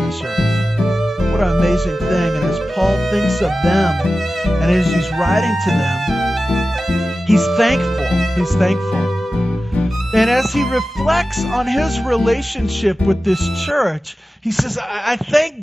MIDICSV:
0, 0, Header, 1, 5, 480
1, 0, Start_track
1, 0, Key_signature, 0, "major"
1, 0, Tempo, 406780
1, 445, Time_signature, 4, 2, 24, 8
1, 16172, End_track
2, 0, Start_track
2, 0, Title_t, "Violin"
2, 0, Program_c, 0, 40
2, 0, Note_on_c, 0, 68, 76
2, 237, Note_off_c, 0, 68, 0
2, 271, Note_on_c, 0, 76, 90
2, 879, Note_off_c, 0, 76, 0
2, 949, Note_on_c, 0, 74, 87
2, 1413, Note_on_c, 0, 72, 79
2, 1431, Note_off_c, 0, 74, 0
2, 1715, Note_off_c, 0, 72, 0
2, 1727, Note_on_c, 0, 74, 83
2, 2217, Note_on_c, 0, 72, 80
2, 2235, Note_off_c, 0, 74, 0
2, 2379, Note_off_c, 0, 72, 0
2, 2391, Note_on_c, 0, 72, 84
2, 2867, Note_on_c, 0, 74, 81
2, 2885, Note_off_c, 0, 72, 0
2, 3076, Note_on_c, 0, 72, 61
2, 3094, Note_off_c, 0, 74, 0
2, 3177, Note_on_c, 0, 75, 92
2, 3194, Note_off_c, 0, 72, 0
2, 4125, Note_on_c, 0, 79, 91
2, 4142, Note_off_c, 0, 75, 0
2, 4717, Note_on_c, 0, 74, 67
2, 4735, Note_off_c, 0, 79, 0
2, 4784, Note_on_c, 0, 76, 93
2, 4801, Note_off_c, 0, 74, 0
2, 5264, Note_on_c, 0, 74, 82
2, 5281, Note_off_c, 0, 76, 0
2, 5570, Note_on_c, 0, 76, 93
2, 5588, Note_off_c, 0, 74, 0
2, 6041, Note_off_c, 0, 76, 0
2, 6071, Note_on_c, 0, 82, 96
2, 6709, Note_on_c, 0, 81, 94
2, 6727, Note_off_c, 0, 82, 0
2, 7195, Note_on_c, 0, 79, 98
2, 7213, Note_off_c, 0, 81, 0
2, 7516, Note_on_c, 0, 81, 92
2, 7534, Note_off_c, 0, 79, 0
2, 7999, Note_on_c, 0, 76, 89
2, 8017, Note_off_c, 0, 81, 0
2, 8455, Note_off_c, 0, 76, 0
2, 8649, Note_on_c, 0, 74, 96
2, 9131, Note_on_c, 0, 72, 86
2, 9149, Note_off_c, 0, 74, 0
2, 9418, Note_on_c, 0, 76, 98
2, 9436, Note_off_c, 0, 72, 0
2, 9908, Note_on_c, 0, 71, 80
2, 9925, Note_off_c, 0, 76, 0
2, 11504, Note_off_c, 0, 71, 0
2, 11695, Note_on_c, 0, 87, 76
2, 11803, Note_on_c, 0, 88, 96
2, 11821, Note_off_c, 0, 87, 0
2, 12452, Note_off_c, 0, 88, 0
2, 12461, Note_on_c, 0, 84, 81
2, 12901, Note_off_c, 0, 84, 0
2, 12940, Note_on_c, 0, 83, 82
2, 13028, Note_off_c, 0, 83, 0
2, 13144, Note_on_c, 0, 80, 62
2, 13252, Note_on_c, 0, 81, 73
2, 13270, Note_off_c, 0, 80, 0
2, 13723, Note_off_c, 0, 81, 0
2, 13737, Note_on_c, 0, 79, 61
2, 14639, Note_off_c, 0, 79, 0
2, 15671, Note_on_c, 0, 88, 79
2, 16172, Note_off_c, 0, 88, 0
2, 16172, End_track
3, 0, Start_track
3, 0, Title_t, "Clarinet"
3, 0, Program_c, 1, 71
3, 0, Note_on_c, 1, 64, 71
3, 236, Note_off_c, 1, 64, 0
3, 275, Note_on_c, 1, 72, 84
3, 882, Note_off_c, 1, 72, 0
3, 928, Note_on_c, 1, 69, 77
3, 1391, Note_off_c, 1, 69, 0
3, 1391, Note_on_c, 1, 69, 68
3, 1689, Note_off_c, 1, 69, 0
3, 1696, Note_on_c, 1, 69, 73
3, 2175, Note_off_c, 1, 69, 0
3, 2175, Note_on_c, 1, 69, 72
3, 2358, Note_off_c, 1, 69, 0
3, 2363, Note_on_c, 1, 69, 74
3, 2852, Note_off_c, 1, 69, 0
3, 2852, Note_on_c, 1, 69, 70
3, 3037, Note_off_c, 1, 69, 0
3, 3037, Note_on_c, 1, 69, 64
3, 3162, Note_on_c, 1, 71, 81
3, 3179, Note_off_c, 1, 69, 0
3, 4134, Note_on_c, 1, 76, 86
3, 4152, Note_off_c, 1, 71, 0
3, 4708, Note_on_c, 1, 71, 61
3, 4725, Note_off_c, 1, 76, 0
3, 4772, Note_off_c, 1, 71, 0
3, 4772, Note_on_c, 1, 71, 75
3, 5264, Note_off_c, 1, 71, 0
3, 5264, Note_on_c, 1, 71, 73
3, 5561, Note_off_c, 1, 71, 0
3, 5561, Note_on_c, 1, 71, 75
3, 6031, Note_off_c, 1, 71, 0
3, 6038, Note_on_c, 1, 79, 94
3, 6698, Note_on_c, 1, 77, 83
3, 6716, Note_off_c, 1, 79, 0
3, 7187, Note_on_c, 1, 76, 72
3, 7205, Note_off_c, 1, 77, 0
3, 7480, Note_off_c, 1, 76, 0
3, 7480, Note_on_c, 1, 76, 78
3, 7967, Note_on_c, 1, 72, 81
3, 7984, Note_off_c, 1, 76, 0
3, 8439, Note_off_c, 1, 72, 0
3, 8625, Note_on_c, 1, 69, 72
3, 9099, Note_off_c, 1, 69, 0
3, 9099, Note_on_c, 1, 69, 71
3, 9419, Note_on_c, 1, 72, 76
3, 9437, Note_off_c, 1, 69, 0
3, 9893, Note_on_c, 1, 67, 86
3, 9911, Note_off_c, 1, 72, 0
3, 11496, Note_off_c, 1, 67, 0
3, 16172, End_track
4, 0, Start_track
4, 0, Title_t, "Steel-string acoustic guitar"
4, 0, Program_c, 2, 25
4, 442, Note_on_c, 2, 52, 66
4, 443, Note_on_c, 2, 55, 68
4, 450, Note_on_c, 2, 60, 69
4, 450, Note_on_c, 2, 64, 71
4, 452, Note_on_c, 2, 69, 73
4, 697, Note_off_c, 2, 52, 0
4, 698, Note_off_c, 2, 55, 0
4, 702, Note_off_c, 2, 60, 0
4, 702, Note_off_c, 2, 64, 0
4, 703, Note_off_c, 2, 69, 0
4, 912, Note_on_c, 2, 52, 84
4, 917, Note_on_c, 2, 55, 85
4, 921, Note_on_c, 2, 60, 81
4, 924, Note_on_c, 2, 64, 85
4, 930, Note_on_c, 2, 69, 87
4, 1053, Note_off_c, 2, 52, 0
4, 1056, Note_off_c, 2, 55, 0
4, 1058, Note_off_c, 2, 60, 0
4, 1059, Note_off_c, 2, 64, 0
4, 1062, Note_off_c, 2, 69, 0
4, 1409, Note_on_c, 2, 52, 63
4, 1411, Note_on_c, 2, 55, 63
4, 1411, Note_on_c, 2, 60, 75
4, 1414, Note_on_c, 2, 64, 70
4, 1423, Note_on_c, 2, 69, 75
4, 1662, Note_off_c, 2, 52, 0
4, 1663, Note_off_c, 2, 55, 0
4, 1663, Note_off_c, 2, 60, 0
4, 1664, Note_off_c, 2, 64, 0
4, 1669, Note_off_c, 2, 69, 0
4, 1867, Note_on_c, 2, 52, 86
4, 1869, Note_on_c, 2, 55, 80
4, 1873, Note_on_c, 2, 60, 89
4, 1883, Note_on_c, 2, 69, 88
4, 1884, Note_on_c, 2, 64, 87
4, 2011, Note_off_c, 2, 52, 0
4, 2012, Note_off_c, 2, 55, 0
4, 2014, Note_off_c, 2, 60, 0
4, 2019, Note_off_c, 2, 64, 0
4, 2019, Note_off_c, 2, 69, 0
4, 2364, Note_on_c, 2, 52, 66
4, 2365, Note_on_c, 2, 48, 59
4, 2369, Note_on_c, 2, 64, 73
4, 2374, Note_on_c, 2, 66, 72
4, 2375, Note_on_c, 2, 57, 65
4, 2619, Note_off_c, 2, 48, 0
4, 2619, Note_off_c, 2, 52, 0
4, 2622, Note_off_c, 2, 64, 0
4, 2624, Note_off_c, 2, 57, 0
4, 2624, Note_off_c, 2, 66, 0
4, 2850, Note_on_c, 2, 48, 80
4, 2853, Note_on_c, 2, 52, 87
4, 2854, Note_on_c, 2, 57, 82
4, 2856, Note_on_c, 2, 64, 85
4, 2862, Note_on_c, 2, 66, 86
4, 2983, Note_off_c, 2, 48, 0
4, 2984, Note_off_c, 2, 52, 0
4, 2985, Note_off_c, 2, 57, 0
4, 2985, Note_off_c, 2, 64, 0
4, 2989, Note_off_c, 2, 66, 0
4, 3336, Note_on_c, 2, 47, 65
4, 3338, Note_on_c, 2, 54, 51
4, 3343, Note_on_c, 2, 63, 63
4, 3345, Note_on_c, 2, 57, 67
4, 3346, Note_on_c, 2, 66, 72
4, 3585, Note_off_c, 2, 47, 0
4, 3586, Note_off_c, 2, 54, 0
4, 3589, Note_off_c, 2, 63, 0
4, 3590, Note_off_c, 2, 57, 0
4, 3590, Note_off_c, 2, 66, 0
4, 3801, Note_on_c, 2, 47, 76
4, 3805, Note_on_c, 2, 54, 77
4, 3810, Note_on_c, 2, 57, 85
4, 3811, Note_on_c, 2, 63, 77
4, 3817, Note_on_c, 2, 66, 75
4, 3938, Note_off_c, 2, 47, 0
4, 3940, Note_off_c, 2, 54, 0
4, 3942, Note_off_c, 2, 57, 0
4, 3943, Note_off_c, 2, 63, 0
4, 3946, Note_off_c, 2, 66, 0
4, 4282, Note_on_c, 2, 52, 65
4, 4286, Note_on_c, 2, 62, 65
4, 4290, Note_on_c, 2, 55, 64
4, 4293, Note_on_c, 2, 64, 69
4, 4296, Note_on_c, 2, 71, 70
4, 4539, Note_off_c, 2, 52, 0
4, 4540, Note_off_c, 2, 62, 0
4, 4542, Note_off_c, 2, 55, 0
4, 4544, Note_off_c, 2, 64, 0
4, 4545, Note_off_c, 2, 71, 0
4, 4762, Note_on_c, 2, 52, 80
4, 4764, Note_on_c, 2, 55, 83
4, 4771, Note_on_c, 2, 62, 80
4, 4775, Note_on_c, 2, 64, 93
4, 4775, Note_on_c, 2, 71, 95
4, 4899, Note_off_c, 2, 52, 0
4, 4899, Note_off_c, 2, 55, 0
4, 4903, Note_off_c, 2, 62, 0
4, 4905, Note_off_c, 2, 64, 0
4, 4905, Note_off_c, 2, 71, 0
4, 5238, Note_on_c, 2, 52, 61
4, 5242, Note_on_c, 2, 55, 69
4, 5244, Note_on_c, 2, 62, 63
4, 5244, Note_on_c, 2, 64, 66
4, 5250, Note_on_c, 2, 71, 62
4, 5496, Note_off_c, 2, 52, 0
4, 5499, Note_off_c, 2, 55, 0
4, 5499, Note_off_c, 2, 64, 0
4, 5500, Note_off_c, 2, 62, 0
4, 5503, Note_off_c, 2, 71, 0
4, 5723, Note_on_c, 2, 52, 78
4, 5725, Note_on_c, 2, 55, 77
4, 5727, Note_on_c, 2, 62, 84
4, 5732, Note_on_c, 2, 64, 91
4, 5738, Note_on_c, 2, 71, 94
4, 5859, Note_off_c, 2, 52, 0
4, 5860, Note_off_c, 2, 55, 0
4, 5861, Note_off_c, 2, 62, 0
4, 5863, Note_off_c, 2, 64, 0
4, 5866, Note_off_c, 2, 71, 0
4, 6208, Note_on_c, 2, 50, 67
4, 6217, Note_on_c, 2, 53, 63
4, 6218, Note_on_c, 2, 58, 68
4, 6223, Note_on_c, 2, 62, 65
4, 6227, Note_on_c, 2, 67, 77
4, 6462, Note_off_c, 2, 50, 0
4, 6466, Note_off_c, 2, 53, 0
4, 6466, Note_off_c, 2, 58, 0
4, 6469, Note_off_c, 2, 62, 0
4, 6471, Note_off_c, 2, 67, 0
4, 6692, Note_on_c, 2, 50, 74
4, 6698, Note_on_c, 2, 53, 88
4, 6701, Note_on_c, 2, 62, 97
4, 6703, Note_on_c, 2, 58, 86
4, 6706, Note_on_c, 2, 67, 86
4, 6824, Note_off_c, 2, 50, 0
4, 6827, Note_off_c, 2, 53, 0
4, 6828, Note_off_c, 2, 62, 0
4, 6829, Note_off_c, 2, 58, 0
4, 6830, Note_off_c, 2, 67, 0
4, 7164, Note_on_c, 2, 48, 66
4, 7168, Note_on_c, 2, 55, 59
4, 7169, Note_on_c, 2, 64, 68
4, 7174, Note_on_c, 2, 58, 70
4, 7180, Note_on_c, 2, 67, 74
4, 7419, Note_off_c, 2, 48, 0
4, 7421, Note_off_c, 2, 55, 0
4, 7422, Note_off_c, 2, 64, 0
4, 7424, Note_off_c, 2, 58, 0
4, 7427, Note_off_c, 2, 67, 0
4, 7646, Note_on_c, 2, 48, 91
4, 7652, Note_on_c, 2, 55, 86
4, 7656, Note_on_c, 2, 58, 90
4, 7658, Note_on_c, 2, 64, 80
4, 7663, Note_on_c, 2, 67, 92
4, 7781, Note_off_c, 2, 48, 0
4, 7784, Note_off_c, 2, 55, 0
4, 7786, Note_off_c, 2, 58, 0
4, 7787, Note_off_c, 2, 64, 0
4, 7789, Note_off_c, 2, 67, 0
4, 8119, Note_on_c, 2, 53, 68
4, 8127, Note_on_c, 2, 60, 69
4, 8133, Note_on_c, 2, 64, 80
4, 8137, Note_on_c, 2, 69, 68
4, 8377, Note_off_c, 2, 53, 0
4, 8381, Note_off_c, 2, 60, 0
4, 8384, Note_off_c, 2, 64, 0
4, 8386, Note_off_c, 2, 69, 0
4, 8602, Note_on_c, 2, 53, 85
4, 8605, Note_on_c, 2, 60, 90
4, 8611, Note_on_c, 2, 69, 96
4, 8613, Note_on_c, 2, 64, 87
4, 8738, Note_off_c, 2, 53, 0
4, 8740, Note_off_c, 2, 60, 0
4, 8743, Note_off_c, 2, 69, 0
4, 8744, Note_off_c, 2, 64, 0
4, 9089, Note_on_c, 2, 53, 60
4, 9093, Note_on_c, 2, 60, 65
4, 9095, Note_on_c, 2, 64, 63
4, 9101, Note_on_c, 2, 69, 67
4, 9342, Note_off_c, 2, 53, 0
4, 9344, Note_off_c, 2, 60, 0
4, 9345, Note_off_c, 2, 64, 0
4, 9348, Note_off_c, 2, 69, 0
4, 9563, Note_on_c, 2, 53, 78
4, 9566, Note_on_c, 2, 60, 94
4, 9574, Note_on_c, 2, 64, 94
4, 9574, Note_on_c, 2, 69, 95
4, 9699, Note_off_c, 2, 53, 0
4, 9701, Note_off_c, 2, 60, 0
4, 9704, Note_off_c, 2, 64, 0
4, 9705, Note_off_c, 2, 69, 0
4, 10052, Note_on_c, 2, 50, 60
4, 10060, Note_on_c, 2, 62, 66
4, 10062, Note_on_c, 2, 53, 64
4, 10064, Note_on_c, 2, 59, 69
4, 10069, Note_on_c, 2, 67, 72
4, 10303, Note_off_c, 2, 50, 0
4, 10307, Note_off_c, 2, 62, 0
4, 10308, Note_off_c, 2, 53, 0
4, 10309, Note_off_c, 2, 59, 0
4, 10312, Note_off_c, 2, 67, 0
4, 10522, Note_on_c, 2, 50, 79
4, 10522, Note_on_c, 2, 53, 87
4, 10530, Note_on_c, 2, 59, 87
4, 10532, Note_on_c, 2, 62, 73
4, 10534, Note_on_c, 2, 67, 87
4, 10658, Note_off_c, 2, 50, 0
4, 10658, Note_off_c, 2, 53, 0
4, 10662, Note_off_c, 2, 59, 0
4, 10663, Note_off_c, 2, 62, 0
4, 10664, Note_off_c, 2, 67, 0
4, 11006, Note_on_c, 2, 50, 64
4, 11011, Note_on_c, 2, 53, 68
4, 11011, Note_on_c, 2, 59, 67
4, 11016, Note_on_c, 2, 62, 66
4, 11019, Note_on_c, 2, 67, 69
4, 11260, Note_off_c, 2, 50, 0
4, 11262, Note_off_c, 2, 53, 0
4, 11263, Note_off_c, 2, 59, 0
4, 11265, Note_off_c, 2, 62, 0
4, 11266, Note_off_c, 2, 67, 0
4, 11489, Note_on_c, 2, 50, 86
4, 11497, Note_on_c, 2, 53, 76
4, 11500, Note_on_c, 2, 59, 84
4, 11502, Note_on_c, 2, 67, 74
4, 11503, Note_on_c, 2, 62, 86
4, 11622, Note_off_c, 2, 50, 0
4, 11626, Note_off_c, 2, 53, 0
4, 11627, Note_off_c, 2, 59, 0
4, 11628, Note_off_c, 2, 67, 0
4, 11629, Note_off_c, 2, 62, 0
4, 11974, Note_on_c, 2, 48, 58
4, 11974, Note_on_c, 2, 55, 59
4, 11976, Note_on_c, 2, 59, 59
4, 11980, Note_on_c, 2, 67, 66
4, 11986, Note_on_c, 2, 64, 61
4, 12224, Note_off_c, 2, 48, 0
4, 12224, Note_off_c, 2, 55, 0
4, 12225, Note_off_c, 2, 59, 0
4, 12228, Note_off_c, 2, 67, 0
4, 12230, Note_off_c, 2, 64, 0
4, 12437, Note_on_c, 2, 48, 76
4, 12445, Note_on_c, 2, 55, 82
4, 12448, Note_on_c, 2, 59, 81
4, 12448, Note_on_c, 2, 64, 69
4, 12449, Note_on_c, 2, 67, 79
4, 12576, Note_off_c, 2, 48, 0
4, 12580, Note_off_c, 2, 55, 0
4, 12582, Note_off_c, 2, 59, 0
4, 12582, Note_off_c, 2, 64, 0
4, 12582, Note_off_c, 2, 67, 0
4, 12940, Note_on_c, 2, 48, 52
4, 12943, Note_on_c, 2, 55, 56
4, 12947, Note_on_c, 2, 59, 57
4, 12951, Note_on_c, 2, 64, 58
4, 12952, Note_on_c, 2, 67, 57
4, 13188, Note_off_c, 2, 48, 0
4, 13190, Note_off_c, 2, 55, 0
4, 13192, Note_off_c, 2, 59, 0
4, 13193, Note_off_c, 2, 64, 0
4, 13194, Note_off_c, 2, 67, 0
4, 13403, Note_on_c, 2, 48, 74
4, 13405, Note_on_c, 2, 59, 80
4, 13408, Note_on_c, 2, 55, 74
4, 13412, Note_on_c, 2, 64, 67
4, 13418, Note_on_c, 2, 67, 74
4, 13540, Note_off_c, 2, 48, 0
4, 13541, Note_off_c, 2, 59, 0
4, 13542, Note_off_c, 2, 55, 0
4, 13544, Note_off_c, 2, 64, 0
4, 13547, Note_off_c, 2, 67, 0
4, 13875, Note_on_c, 2, 48, 55
4, 13880, Note_on_c, 2, 55, 61
4, 13889, Note_on_c, 2, 58, 55
4, 13889, Note_on_c, 2, 64, 64
4, 13893, Note_on_c, 2, 67, 64
4, 14136, Note_off_c, 2, 48, 0
4, 14139, Note_off_c, 2, 55, 0
4, 14143, Note_off_c, 2, 58, 0
4, 14143, Note_off_c, 2, 64, 0
4, 14145, Note_off_c, 2, 67, 0
4, 14371, Note_on_c, 2, 48, 65
4, 14373, Note_on_c, 2, 55, 72
4, 14378, Note_on_c, 2, 58, 69
4, 14380, Note_on_c, 2, 64, 77
4, 14383, Note_on_c, 2, 67, 76
4, 14504, Note_off_c, 2, 48, 0
4, 14505, Note_off_c, 2, 55, 0
4, 14508, Note_off_c, 2, 58, 0
4, 14509, Note_off_c, 2, 64, 0
4, 14510, Note_off_c, 2, 67, 0
4, 14837, Note_on_c, 2, 48, 60
4, 14844, Note_on_c, 2, 55, 52
4, 14847, Note_on_c, 2, 58, 58
4, 14851, Note_on_c, 2, 64, 57
4, 14855, Note_on_c, 2, 67, 65
4, 15097, Note_off_c, 2, 48, 0
4, 15101, Note_off_c, 2, 55, 0
4, 15102, Note_off_c, 2, 58, 0
4, 15104, Note_off_c, 2, 64, 0
4, 15106, Note_off_c, 2, 67, 0
4, 15329, Note_on_c, 2, 48, 71
4, 15336, Note_on_c, 2, 55, 77
4, 15337, Note_on_c, 2, 58, 75
4, 15341, Note_on_c, 2, 64, 82
4, 15346, Note_on_c, 2, 67, 81
4, 15464, Note_off_c, 2, 48, 0
4, 15468, Note_off_c, 2, 55, 0
4, 15468, Note_off_c, 2, 58, 0
4, 15470, Note_off_c, 2, 64, 0
4, 15472, Note_off_c, 2, 67, 0
4, 15800, Note_on_c, 2, 53, 49
4, 15802, Note_on_c, 2, 60, 63
4, 15805, Note_on_c, 2, 64, 69
4, 15815, Note_on_c, 2, 69, 66
4, 16059, Note_off_c, 2, 53, 0
4, 16060, Note_off_c, 2, 60, 0
4, 16062, Note_off_c, 2, 64, 0
4, 16067, Note_off_c, 2, 69, 0
4, 16172, End_track
5, 0, Start_track
5, 0, Title_t, "Upright bass"
5, 0, Program_c, 3, 32
5, 0, Note_on_c, 3, 40, 76
5, 251, Note_off_c, 3, 40, 0
5, 450, Note_on_c, 3, 33, 90
5, 1216, Note_off_c, 3, 33, 0
5, 1392, Note_on_c, 3, 28, 78
5, 2165, Note_off_c, 3, 28, 0
5, 2358, Note_on_c, 3, 30, 76
5, 3129, Note_off_c, 3, 30, 0
5, 3319, Note_on_c, 3, 35, 84
5, 4089, Note_off_c, 3, 35, 0
5, 4280, Note_on_c, 3, 40, 78
5, 5050, Note_off_c, 3, 40, 0
5, 5244, Note_on_c, 3, 35, 72
5, 6012, Note_off_c, 3, 35, 0
5, 6196, Note_on_c, 3, 43, 78
5, 6968, Note_off_c, 3, 43, 0
5, 7168, Note_on_c, 3, 36, 92
5, 7935, Note_off_c, 3, 36, 0
5, 8115, Note_on_c, 3, 41, 70
5, 8887, Note_off_c, 3, 41, 0
5, 9077, Note_on_c, 3, 36, 84
5, 9848, Note_off_c, 3, 36, 0
5, 10033, Note_on_c, 3, 43, 89
5, 10806, Note_off_c, 3, 43, 0
5, 10994, Note_on_c, 3, 33, 77
5, 11407, Note_off_c, 3, 33, 0
5, 11471, Note_on_c, 3, 35, 81
5, 11885, Note_off_c, 3, 35, 0
5, 11963, Note_on_c, 3, 36, 69
5, 12732, Note_off_c, 3, 36, 0
5, 12925, Note_on_c, 3, 31, 67
5, 13694, Note_off_c, 3, 31, 0
5, 13884, Note_on_c, 3, 36, 70
5, 14654, Note_off_c, 3, 36, 0
5, 14847, Note_on_c, 3, 38, 60
5, 15256, Note_off_c, 3, 38, 0
5, 15333, Note_on_c, 3, 40, 81
5, 15740, Note_off_c, 3, 40, 0
5, 15813, Note_on_c, 3, 41, 74
5, 16172, Note_off_c, 3, 41, 0
5, 16172, End_track
0, 0, End_of_file